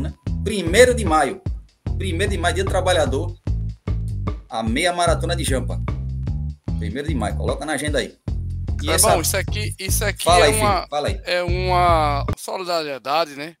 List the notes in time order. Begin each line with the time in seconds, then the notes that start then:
0.08 closed hi-hat
0.27 E2, kick, closed hi-hat
0.49 closed hi-hat
0.66 E2, kick, cross-stick, closed hi-hat
0.89 D2, closed hi-hat
1.06 kick, cross-stick, closed hi-hat
1.29 closed hi-hat
1.46 kick, closed hi-hat
1.69 closed hi-hat
1.86 F1, kick, closed hi-hat
2.09 closed hi-hat
2.26 E1, kick, closed hi-hat
2.49 closed hi-hat
2.67 F1, kick, cross-stick, closed hi-hat
2.88 closed hi-hat
3.06 G1, kick, closed hi-hat
3.29 closed hi-hat
3.47 A1, kick, closed hi-hat
3.69 closed hi-hat
3.87 A1, kick, cross-stick, closed hi-hat
4.09 G1, closed hi-hat
4.27 kick, cross-stick, closed hi-hat
4.50 closed hi-hat
4.67 kick, closed hi-hat
4.89 closed hi-hat
5.07 C2, kick, closed hi-hat
5.30 closed hi-hat
5.47 A#1, kick, closed hi-hat
5.70 closed hi-hat
5.88 C2, kick, cross-stick, closed hi-hat
6.09 closed hi-hat
6.27 D2, kick, closed hi-hat
6.50 closed hi-hat
6.68 E2, kick, closed hi-hat
6.90 closed hi-hat
7.08 E2, kick, closed hi-hat
7.30 D2, closed hi-hat
7.48 kick, cross-stick, closed hi-hat
7.71 closed hi-hat
7.88 kick, open hi-hat
8.10 closed hi-hat
8.28 F1, kick, closed hi-hat
8.50 closed hi-hat
8.68 E1, kick, closed hi-hat
8.91 closed hi-hat
9.09 F1, kick, cross-stick, closed hi-hat
9.30 closed hi-hat
9.47 G1, kick, closed hi-hat
9.70 closed hi-hat
9.88 A1, kick, closed hi-hat
10.11 closed hi-hat
10.28 A1, kick, cross-stick, closed hi-hat
10.50 G1, closed hi-hat
10.68 kick, cross-stick, closed hi-hat
10.91 closed hi-hat
11.08 kick, closed hi-hat
11.30 closed hi-hat
11.48 C2, kick, closed hi-hat
11.70 closed hi-hat
11.88 A#1, kick, closed hi-hat
12.10 closed hi-hat
12.28 C2, kick, cross-stick, closed hi-hat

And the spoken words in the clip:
né? Primeiro de maio. Primeiro de maio, dia do trabalhador. A meia maratona de Jampa. Primeiro de maio. Coloca na agenda aí. E é essa... bom, isso aqui, isso aqui fala é, aí, uma, é uma solidariedade, né?